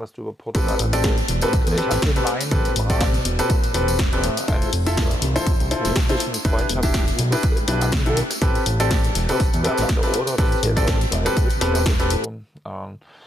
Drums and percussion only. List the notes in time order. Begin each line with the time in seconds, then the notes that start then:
0.55 kick, closed hi-hat, tambourine
0.68 closed hi-hat, tambourine
0.79 open hi-hat
0.93 closed hi-hat, tambourine
1.04 kick, snare, closed hi-hat, tambourine
1.18 closed hi-hat, tambourine
1.28 open hi-hat
1.41 closed hi-hat, tambourine
1.53 kick, closed hi-hat, tambourine
1.67 closed hi-hat, tambourine
1.78 open hi-hat
1.91 snare, closed hi-hat, tambourine
2.02 kick, snare, closed hi-hat
2.16 closed hi-hat, tambourine
2.27 open hi-hat
2.41 closed hi-hat, tambourine
2.51 kick, closed hi-hat
2.65 closed hi-hat, tambourine
2.76 open hi-hat
2.90 kick, closed hi-hat, tambourine
3.01 kick, snare, closed hi-hat, tambourine
3.14 closed hi-hat, tambourine
3.25 open hi-hat
3.39 closed hi-hat, tambourine
3.50 kick, closed hi-hat, tambourine
3.64 closed hi-hat, tambourine
3.74 open hi-hat
3.88 closed hi-hat, tambourine
3.99 kick, snare, closed hi-hat
4.13 closed hi-hat, tambourine
4.24 open hi-hat
4.37 closed hi-hat, tambourine
4.48 kick, closed hi-hat, tambourine
4.62 closed hi-hat, tambourine
4.73 open hi-hat
4.86 closed hi-hat, tambourine
4.97 kick, snare, closed hi-hat, tambourine
5.10 closed hi-hat, tambourine
5.22 open hi-hat
5.36 closed hi-hat, tambourine
5.46 kick, closed hi-hat, tambourine
5.60 closed hi-hat, tambourine
5.71 open hi-hat
5.85 snare, closed hi-hat, tambourine
5.96 kick, snare, closed hi-hat, tambourine
6.09 closed hi-hat, tambourine
6.20 open hi-hat
6.34 closed hi-hat, tambourine
6.45 kick, closed hi-hat, tambourine
6.59 closed hi-hat, tambourine
6.69 open hi-hat
6.83 kick, closed hi-hat, tambourine
6.94 kick, snare, closed hi-hat, tambourine
7.08 closed hi-hat, tambourine
7.19 open hi-hat
7.32 closed hi-hat, tambourine
7.43 kick, closed hi-hat, tambourine
7.57 closed hi-hat, tambourine
7.68 open hi-hat
7.81 closed hi-hat, tambourine
7.92 kick, snare, closed hi-hat, tambourine
8.06 closed hi-hat, tambourine
8.17 open hi-hat
8.31 closed hi-hat, tambourine
8.42 kick, closed hi-hat, tambourine
8.55 closed hi-hat, tambourine
8.66 open hi-hat
8.80 closed hi-hat, tambourine
8.91 kick, snare, closed hi-hat, tambourine
9.04 closed hi-hat, tambourine
9.15 open hi-hat
9.29 closed hi-hat, tambourine
9.40 kick, closed hi-hat, tambourine
9.53 closed hi-hat, tambourine
9.64 open hi-hat
9.77 snare, closed hi-hat, tambourine
9.89 kick, snare, closed hi-hat, tambourine
10.03 closed hi-hat, tambourine
10.14 open hi-hat
10.27 closed hi-hat, tambourine
10.38 kick, closed hi-hat, tambourine
10.52 closed hi-hat, tambourine
10.63 open hi-hat
10.77 kick, closed hi-hat, tambourine
10.87 kick, snare, closed hi-hat, tambourine
11.01 closed hi-hat, tambourine
11.12 open hi-hat
11.26 closed hi-hat, tambourine
11.37 kick, closed hi-hat, tambourine
11.49 closed hi-hat, tambourine
11.61 open hi-hat
11.75 closed hi-hat, tambourine
11.86 kick, snare, closed hi-hat
12.00 closed hi-hat, tambourine
12.10 open hi-hat